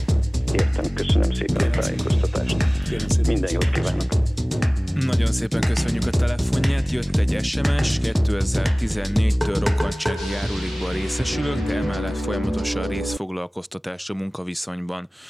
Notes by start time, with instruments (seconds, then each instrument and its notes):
0.09 kick, closed hi-hat, mid tom, shaker
0.23 shaker
0.34 analog synth bass B1, closed hi-hat, muted conga, low conga, shaker
0.48 closed hi-hat, mid tom, shaker
0.59 finger snap, kick, closed hi-hat, shaker
0.73 analog synth bass F#1, shaker
0.84 closed hi-hat, muted conga, high conga, shaker
0.98 closed hi-hat, shaker
1.09 analog synth bass B1, kick, closed hi-hat, low conga, shaker
1.23 muted conga, shaker
1.35 shaker
1.48 analog synth bass B1, closed hi-hat, high conga, shaker
1.60 finger snap, kick, closed hi-hat, shaker
1.73 analog synth bass B1, finger snap, high conga, shaker
1.84 closed hi-hat, high conga, shaker
1.99 closed hi-hat, muted conga, low conga, shaker
2.10 kick, closed hi-hat, mid tom, shaker
2.24 shaker
2.35 analog synth bass B1, closed hi-hat, muted conga, low conga, shaker
2.49 closed hi-hat, mid tom, high conga, shaker
2.61 finger snap, kick, closed hi-hat, shaker
2.74 analog synth bass F#1, shaker
2.86 closed hi-hat, muted conga, high conga, shaker
3.00 closed hi-hat, shaker
3.11 analog synth bass B1, kick, closed hi-hat, shaker
3.24 muted conga, high conga, shaker
3.36 shaker
3.50 analog synth bass B1, closed hi-hat, shaker
3.61 finger snap, kick, closed hi-hat, muted conga, shaker
3.75 analog synth bass B1, finger snap, mid tom, high conga, shaker
3.87 closed hi-hat, high conga, shaker
4.01 closed hi-hat, muted conga, shaker
4.12 kick, closed hi-hat, mid tom, shaker
4.26 shaker
4.37 analog synth bass B1, closed hi-hat, muted conga, low conga, shaker
4.51 closed hi-hat, mid tom, shaker
4.62 finger snap, kick, closed hi-hat, shaker
4.76 analog synth bass F#1, shaker
4.88 closed hi-hat, muted conga, high conga, shaker
5.01 closed hi-hat, shaker
5.13 analog synth bass B1, kick, closed hi-hat, low conga, shaker
5.26 muted conga, shaker
5.38 shaker
5.52 analog synth bass B1, closed hi-hat, high conga, shaker
5.63 finger snap, kick, closed hi-hat, muted conga, shaker
5.77 analog synth bass B1, finger snap, high conga, shaker
5.88 closed hi-hat, high conga, shaker
6.02 closed hi-hat, muted conga, low conga, shaker
6.13 kick, closed hi-hat, mid tom, shaker
6.28 shaker
6.39 analog synth bass B1, closed hi-hat, muted conga, low conga, shaker
6.53 closed hi-hat, mid tom, high conga, shaker
6.64 finger snap, kick, closed hi-hat, shaker
6.77 analog synth bass F#1, shaker
6.89 closed hi-hat, muted conga, high conga, shaker
7.03 closed hi-hat, shaker
7.14 analog synth bass B1, kick, closed hi-hat, shaker
7.28 muted conga, high conga, shaker
7.39 shaker
7.53 analog synth bass B1, closed hi-hat, shaker
7.64 finger snap, kick, closed hi-hat, muted conga, shaker
7.79 analog synth bass B1, finger snap, mid tom, high conga, shaker
7.90 closed hi-hat, high conga, shaker
8.04 closed hi-hat, muted conga, shaker
8.15 kick, closed hi-hat, mid tom, shaker
8.30 shaker
8.40 analog synth bass B1, closed hi-hat, muted conga, low conga, shaker
8.54 closed hi-hat, mid tom, high conga, shaker
8.66 finger snap, kick, closed hi-hat, shaker
8.79 analog synth bass F#1, shaker
8.90 closed hi-hat, muted conga, high conga, shaker
9.05 closed hi-hat, shaker
9.16 analog synth bass B1, kick, closed hi-hat, low conga, shaker
9.30 muted conga, shaker
9.41 cross-stick, closed hi-hat, high conga, shaker
9.55 analog synth bass B1, closed hi-hat, high conga, shaker
9.66 finger snap, kick, cross-stick, closed hi-hat, muted conga, shaker
9.80 analog synth bass F#1, cross-stick, high conga, shaker
9.92 closed hi-hat, shaker
10.05 cross-stick, closed hi-hat, muted conga, low conga, shaker
10.17 analog synth bass B1, ambient pad A3 D4 F#4 B4, downlifter, shaker
10.31 shaker
10.42 muted conga, low conga, shaker
10.56 high conga, shaker
10.67 shaker
10.81 shaker
10.93 muted conga, high conga, shaker
11.07 shaker
11.18 low conga, shaker
11.32 muted conga, high conga, shaker
11.43 shaker
11.57 low conga, shaker
11.69 muted conga, shaker
11.82 high conga, shaker
11.94 high conga, shaker
12.08 muted conga, shaker
12.19 ambient pad G#4, shaker
12.33 shaker
12.44 muted conga, low conga, shaker
12.58 shaker
12.70 shaker
12.83 shaker
12.94 muted conga, high conga, shaker
13.08 shaker